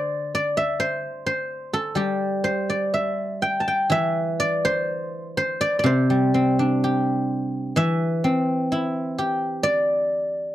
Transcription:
Already playing: D3 C5 D5 E5
0.35 D5
0.57 E5
0.80 C5
1.26 C5
1.73 A4
1.95 G3 G4
2.44 C5
2.70 D5
2.94 E5
3.42 G5
3.60 A5
3.68 G5
3.90 E3 E5
4.40 D5
4.65 C5
5.37 C5
5.61 D5
5.79 D5
5.84 C3 C5
6.10 G3
6.34 C4
6.59 D4
6.84 G4
7.76 E3 E5
8.24 C4
8.72 E4
9.18 G4
9.63 D5

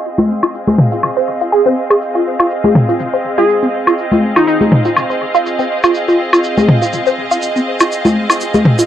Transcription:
Already playing: C4 G#4 D#5 F5
0.05 shaker
0.18 F4, high conga, shaker
0.43 F4, high woodblock, shaker
0.54 shaker
0.66 G#4, high conga, shaker
0.78 mid tom
0.92 F4, shaker
1.03 high woodblock, shaker
1.17 C5, shaker
1.41 F4, shaker
1.52 G#4, shaker
1.66 C4, shaker
1.90 G#4, high woodblock, shaker
2.02 shaker
2.15 F4, shaker
2.40 F4, high woodblock, shaker
2.50 shaker
2.64 G#4, high conga, shaker
2.75 mid tom
2.89 F4, shaker
3.00 shaker
3.14 C5, shaker
3.38 F4 G#4, shaker
3.49 shaker
3.63 C4, shaker
3.87 F4, high woodblock, shaker
3.98 shaker
4.12 F4, high conga, shaker
4.36 D#4 F4, high woodblock, shaker
4.47 D#4, shaker
4.61 G#4, high conga, shaker
4.72 mid tom
4.85 F4, shaker
4.96 high woodblock, shaker
5.10 C5, shaker
5.35 F4, shaker
5.46 shaker
5.59 C4, shaker
5.83 F4, high woodblock, shaker
5.95 shaker
6.08 F4, shaker
6.33 F4, high woodblock, shaker
6.44 shaker
6.58 G#4, high conga, shaker
6.69 mid tom
6.82 F4, shaker
6.93 shaker
7.06 C5, shaker
7.31 F4, shaker
7.42 shaker
7.56 C4, shaker
7.80 F4, high woodblock, shaker
7.92 shaker
8.05 F4, high conga, shaker
8.30 F4, high woodblock, shaker
8.41 shaker
8.54 G#4, high conga, shaker
8.65 mid tom
8.79 F4, shaker

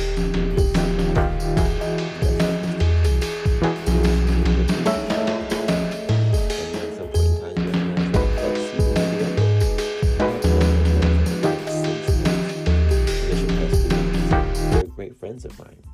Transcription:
Already playing: D#1 D#3 D#4 F4 G4
0.17 snare, tambourine
0.33 D#1, snare, ride
0.57 D#1 G4, kick, tambourine
0.74 D#3 D#4 F4 G4, snare, ride, tambourine
0.99 snare, tambourine
1.16 D#1 D#3 D#4 F4 G4, kick, ride
1.40 tambourine
1.57 E1 E3 E4 F#4 G#4, kick, ride, tambourine
1.81 D#5, tambourine
1.98 ride
2.22 G#4, kick, tambourine
2.40 D#5, snare, ride, tambourine
2.63 snare, tambourine
2.80 E2 G#4, ride
3.04 B1 G#4, ride, tambourine
3.21 G#4, ride, tambourine
3.46 kick, tambourine
3.62 E3 E4 F#4 G#4, ride
3.86 B1 G#4, snare, tambourine
4.03 snare, ride, tambourine
4.27 snare, tambourine
4.44 B1, snare, ride
4.68 snare, ride, tambourine
4.86 A3 G#4 A4 C#5 E5, snare, ride, tambourine
5.10 D#5, snare, ride, tambourine
5.27 snare, ride
5.50 G#4, snare, ride, tambourine
5.68 D#5, snare, ride, tambourine
5.91 ride, tambourine
6.09 A2 A4, snare, ride
6.33 E1 G#4, tambourine
6.50 G#4, open hi-hat, tambourine
6.73 snare, tambourine
7.14 E2 G#4, tambourine
7.57 snare
7.74 snare
7.97 snare
8.14 G#1 G#3 D#4 F#4 G#4 B4, kick, ride, tambourine
8.37 D#5, tambourine
8.55 ride
8.79 G#4, kick, tambourine
8.96 D#5, snare, ride, tambourine
9.19 snare, tambourine
9.37 G#2 G#4, ride
9.60 D#1 G#4, ride, tambourine
9.78 G#4, ride, tambourine
10.02 kick, tambourine
10.19 G#3 D#4 F#4 B4, ride
10.42 D#2 G#4, snare, tambourine
10.61 snare, ride, tambourine
10.85 snare, tambourine
11.02 D#2, snare, ride
11.26 snare, tambourine
11.43 D#3 D#4 F4 G4, ride, tambourine
11.67 D#5, ride, tambourine
11.84 ride
12.07 G4, kick, tambourine
12.25 D#5, snare, ride, tambourine
12.49 ride, tambourine
12.66 D#2 A4, snare, ride
12.90 A#1 G4, tambourine
13.07 D#1 G4, open hi-hat, tambourine
13.32 snare, tambourine
13.49 D#1, snare, ride
13.73 D#1 G4, kick, tambourine
13.90 D#3 D#4 F4 G4, snare, ride, tambourine
14.13 snare, tambourine
14.31 D#1 D#3 D#4 F4 G4, kick, ride
14.55 tambourine
14.71 E1 E3 E4 F#4 G#4, kick, ride, tambourine

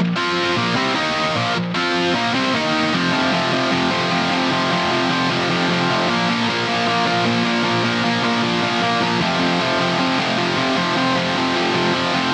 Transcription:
Already playing: A#2 F3
0.16 F3 C4 F4
0.56 A#2 F3 A#3
0.75 C3 G3 C4
0.95 D#3 A#3 D#4
1.35 A#2 F3 A#3
1.54 A#2 F3
1.74 F3 C4 F4
2.14 A#2 F3 A#3
2.33 C3 G3 C4
2.54 D#3 A#3 D#4
2.93 F2 C3 F3
3.12 F2 C3 F3
3.32 F2 C3 F3
3.52 F2 C3 F3
3.71 F2 C3 F3
3.90 F2 C3 F3
4.11 F2 C3 F3
4.30 F2 C3 F3
4.51 F2 C3 F3
4.71 F2 C3 F3
4.91 F2 C3 F3
5.10 F2 C3 F3
5.30 F2 C3 F3
5.50 F2 C3 F3
5.69 F2 C3 F3
5.89 F2 C3 F3
6.08 A#2 F3 A#3
6.28 A#2 F3 A#3
6.47 A#2 F3 A#3
6.67 A#2 F3 A#3
6.86 A#2 F3 A#3
7.05 A#2 F3 A#3
7.25 A#2 F3 A#3
7.44 A#2 F3 A#3
7.64 A#2 F3 A#3
7.83 A#2 F3 A#3
8.03 A#2 F3 A#3
8.22 A#2 F3 A#3
8.42 A#2 F3 A#3
8.62 A#2 F3 A#3
8.82 A#2 F3 A#3
9.01 A#2 F3 A#3
9.21 F2 C3 F3
9.40 F2 C3 F3
9.60 F2 C3 F3
9.80 F2 C3 F3
9.98 F2 C3 F3
10.18 F2 C3 F3
10.37 F2 C3 F3
10.56 F2 C3 F3
10.76 F2 C3 F3
10.96 F2 C3 F3
11.15 F2 C3 F3
11.36 F2 C3 F3
11.55 F2 C3 F3
11.74 F2 C3 F3
11.93 F2 C3 F3
12.13 F2 C3 F3

